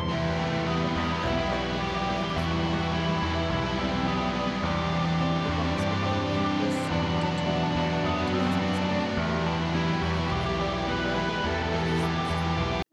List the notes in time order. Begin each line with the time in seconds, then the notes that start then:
Already playing: G3 C4 E4 A4 C5
0.00 C6
0.09 E2 E3 G3 B3 E4 G4 B4 E5 B5
0.37 E3 A3 B3 E4 G4
0.52 B3 E4 G4
0.65 E3 G3 B3 E4 G4 E5
0.75 B3
0.83 B3
0.89 B3
0.94 E2 E3 B3 E4 G4
1.05 B3 G4
1.10 B3 E4
1.19 B3
1.23 B1 E4 E5
1.36 B3 E4 G4
1.51 E3 B3 E4 F#4 G4 D5
1.66 B3 E4 G4
1.79 E3 G3 B3 E4 G4
1.86 G4
1.93 B3 E4 G4
2.02 G4
2.08 E3 B3 E4 G4 D5
2.16 G4
2.22 B3 E4 G4
2.30 G4
2.36 E2 E3 B3 E4 F#4 G4 E5 A5
2.44 F#4
2.51 F#4
2.60 F#4
2.64 E3 B3 E4 F#4 G4
2.73 F#4
2.78 B3 E4 F#4 G4
2.88 F#4
2.92 E3 G3 B3 E4 G4 E5
3.02 E4
3.10 E4
3.18 E3 E4
3.22 E2 B3 E4 G4
3.33 E4 G4
3.38 B3 E4
3.50 B1 E4 E5
3.63 B3 E4 G4
3.77 E3 B3 C4 E4 G4 D5
3.92 B3 E4 G4
4.05 E3 G3 B3 E4 G4
4.16 B3 G4
4.21 B3 E4
4.31 E3 B3
4.35 E4 G4 D5
4.40 B3
4.49 B3 E4 G4
4.63 E2 E3 C4 D4 G4 C5 D5 C6
4.74 G4
4.81 G4
4.90 E3 C4 G4
4.94 D4 G4
5.05 C4 D4 G4
5.14 G4
5.19 E3 C4 D4 G4 D5
5.30 G4
5.38 G4
5.48 E2 E3 C4 D4 F#4 G4
5.62 C4 D4 G4
5.77 G2 G4 D5
5.88 G4
5.92 C4 D4
5.96 G4
6.03 E3 C4 D4 G4 C5
6.08 G4
6.12 G4
6.18 C4 D4 G4
6.27 G4
6.32 E3 C4 D4 G4
6.44 G4
6.48 C4 D4 G4
6.60 E3 C4 D4 G4 C5
6.74 C4 D4 G4
6.89 E2 B2 E3 F#3 B3 D4 F#4 B4 D5 A5
7.00 D4
7.09 D4
7.16 F#3 B3 D4
7.20 D4 F#4
7.31 B3 D4 F#4
7.39 D4
7.46 B2 F#3 B3 D4 F#4 E5
7.56 D4
7.63 D4
7.71 F#3 D4
7.75 E2 B3 D4 F#4
7.85 D4
7.89 B3 D4 F#4
8.03 F#2 B3 B4 E5
8.17 B3 D4 F#4
8.32 F#3 B3 C4 D4 F#4 D5
8.46 B3 D4 F#4
8.60 B2 F#3 B3 D4 F#4
8.70 D4
8.75 B3 D4 F#4
8.85 F#3 D4 D5
8.90 A3 B3 D4 F#4
9.03 B3 D4 F#4
9.16 E2 E3 B3 E4 G4 E5 B5
9.21 G4
9.45 E3 B3 D4 E4 G4
9.59 B3 E4 G4
9.74 E3 B3 E4 G4 E5
10.01 E2 E3 B3 E4 F#4 G4
10.16 B3 E4 G4
10.31 B1 G4 E5
10.39 G4
10.44 B3 E4 G4
10.54 E3 G4
10.59 B3 E4 G4 D5
10.68 G4
10.73 B3 E4 G4
10.83 E3 G4
10.88 B3 E4 G4 B4
10.98 G4 B4
11.02 B3 E4 B4
11.14 E3 B3 E4 G4 B4 D5
11.22 B4
11.28 B3 E4 G4 B4
11.38 E3 B4
11.43 E2 B3 E4 G4 A4 E5 A5
11.54 A4
11.62 A4
11.69 E3 B3 A4
11.73 E4 G4 A4
11.83 E4 G4 A4
11.89 B3 A4
11.99 E3 B3 E4 G4 E5
12.03 G4
12.11 G4
12.18 G4
12.26 E2 E3 B3 G4
12.30 E4 G4
12.35 G4
12.43 B3 E4 G4
12.51 G4
12.57 B1 G4 E5
12.71 B3 E4 G4